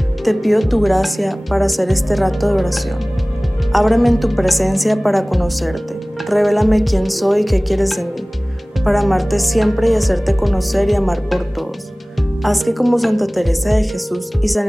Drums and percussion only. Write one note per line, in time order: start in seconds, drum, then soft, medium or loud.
0.00 kick loud
0.00 closed hi-hat soft
0.18 closed hi-hat medium
0.44 closed hi-hat soft
0.61 kick medium
0.61 closed hi-hat medium
0.86 closed hi-hat soft
1.03 cross-stick loud
1.03 closed hi-hat medium
1.30 closed hi-hat soft
1.46 closed hi-hat medium
1.72 closed hi-hat soft
1.90 kick loud
1.90 closed hi-hat medium
2.15 closed hi-hat soft
2.34 closed hi-hat medium
2.58 closed hi-hat soft
2.76 cross-stick loud
2.76 closed hi-hat medium
3.01 closed hi-hat medium
3.18 kick medium
3.18 closed hi-hat medium
3.44 kick medium
3.44 closed hi-hat soft
3.60 kick medium
3.60 closed hi-hat medium
3.88 closed hi-hat soft
4.06 kick medium
4.06 closed hi-hat medium
4.30 closed hi-hat soft
4.48 cross-stick loud
4.48 closed hi-hat medium
4.75 closed hi-hat soft
4.90 closed hi-hat medium
5.16 closed hi-hat soft
5.33 kick loud
5.33 closed hi-hat medium
5.59 closed hi-hat medium
5.77 closed hi-hat medium
6.02 closed hi-hat soft
6.19 cross-stick medium
6.19 closed hi-hat medium
6.45 closed hi-hat medium
6.61 kick medium
6.61 closed hi-hat medium
6.86 kick medium
6.86 closed hi-hat soft
7.05 closed hi-hat medium
7.31 closed hi-hat soft
7.48 kick medium
7.48 closed hi-hat medium
7.73 closed hi-hat soft
7.91 cross-stick loud
7.91 closed hi-hat medium
8.17 closed hi-hat medium
8.33 closed hi-hat medium
8.59 closed hi-hat soft
8.76 kick loud
8.76 closed hi-hat medium
9.01 closed hi-hat medium
9.20 closed hi-hat medium
9.44 closed hi-hat soft
9.61 cross-stick loud
9.61 closed hi-hat medium
9.87 closed hi-hat soft
10.03 kick medium
10.03 closed hi-hat medium
10.28 kick loud
10.28 closed hi-hat soft
10.45 kick medium
10.45 closed hi-hat medium
10.73 closed hi-hat soft
10.89 kick medium
10.89 closed hi-hat medium
11.15 closed hi-hat soft
11.31 cross-stick loud
11.31 closed hi-hat medium
11.58 closed hi-hat soft
11.74 closed hi-hat medium
12.00 closed hi-hat soft
12.17 kick loud
12.17 closed hi-hat medium
12.42 closed hi-hat medium
12.61 closed hi-hat medium
12.86 closed hi-hat soft
13.03 cross-stick loud
13.03 closed hi-hat medium
13.29 closed hi-hat medium
13.45 kick medium
13.45 closed hi-hat medium
13.71 kick loud
13.71 closed hi-hat soft
13.89 closed hi-hat medium
14.15 closed hi-hat soft
14.32 kick medium
14.32 closed hi-hat medium